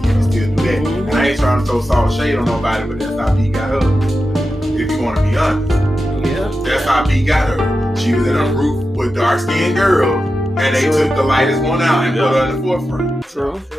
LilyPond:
<<
  \new Staff \with { instrumentName = "Synth arpeggio sound" } { \time 7/8 \key g \minor \tempo 4 = 111 bes4 c'8 d'8 d'8 d'4 | f'4 f'4 d'4 c'8 | c'4 d'8 ees'8 ees'8 ees'4 | f'4 f'4 d'4 c'8 |
g'4 f'8 g'4 r8 f'8 | f'8 g'8 g'4 f'4 d'8 | g'4 f'8 g'4 r8 f'8 | }
  \new Staff \with { instrumentName = "Tine electric piano" } { \time 7/8 \key g \minor << { r2. r8 | r2. r8 | r2. r8 | r2. r8 |
r2. r8 | r2 r8 g''4 | r2. r8 | } \\ { <bes d' f' a'>2.~ <bes d' f' a'>8 | <bes d' f' a'>2.~ <bes d' f' a'>8 | <c' ees' g' a'>2.~ <c' ees' g' a'>8 | <c' ees' g' a'>2.~ <c' ees' g' a'>8 |
<g, bes d' f' a'>2.~ <g, bes d' f' a'>8 | <g, bes d' f' a'>2.~ <g, bes d' f' a'>8 | <c bes d' ees' g'>2.~ <c bes d' ees' g'>8 | } >> }
  \new Staff \with { instrumentName = "Upright bass" } { \clef bass \time 7/8 \key g \minor g,,2 r8 g,,4 | g,,2 r8 g,,4 | g,,2 r8 g,,4 | g,,2 r8 g,,4 |
r2. r8 | r2. r8 | r2. r8 | }
  \new DrumStaff \with { instrumentName = "Drums" } \drummode { \time 7/8 <hh bd>8 hh8 <hh sn>8 <hh sn>8 <hh sn>8 <hh bd>8 <hh sn>8 | <hh bd>8 hh8 <hh sn>8 hh8 hh8 <hh bd>8 <hh sn>8 | <hh bd>8 hh8 <hh sn>8 <hh sn>8 hh8 <hh bd>8 hh8 | <hh bd>8 <hh sn>8 <hh sn>8 hh8 hh8 <hh bd>8 <hh bd>8 |
r4 r4 r4. | r4 r4 r4. | r4 r4 r4. | }
>>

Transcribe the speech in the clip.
You can still do that. Mhm. And I ain't trying to throw salt or shade on nobody, but that's how B got her. If you want to be honest. Yeah. That's how B got her. She was in Yeah. a group with dark skinned girls, and they True. took the lightest one out and Yeah. put her in the forefront. True.